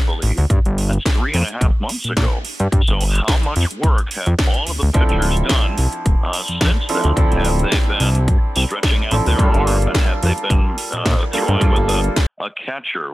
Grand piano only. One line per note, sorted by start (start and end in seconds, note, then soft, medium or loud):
4.94 6.86 F3 medium
4.94 6.86 C4 medium
4.94 6.86 D4 medium
4.94 6.86 E4 medium
4.94 6.87 A4 loud
6.89 7.14 F3 medium
6.89 7.14 C4 medium
6.89 7.14 D4 medium
6.89 7.14 E4 medium
6.89 7.14 A4 medium
7.16 9.08 F3 medium
7.16 9.08 C4 medium
7.16 9.08 D4 medium
7.16 9.09 E4 medium
7.16 9.09 A4 loud
9.11 9.36 F3 medium
9.11 9.36 C4 medium
9.11 9.36 D4 medium
9.11 9.36 E4 medium
9.11 9.36 A4 medium
9.38 11.30 G3 medium
9.38 11.30 A#3 medium
9.38 11.31 D4 medium
9.38 11.31 F4 medium
9.38 11.31 A4 loud
11.33 11.58 G3 medium
11.33 11.58 A#3 medium
11.33 11.58 D4 medium
11.33 11.58 F4 medium
11.33 11.59 A4 medium
11.60 12.27 G3 loud
11.60 12.27 A#3 medium
11.60 12.27 D4 medium
11.60 12.27 F4 medium
11.60 12.27 A4 loud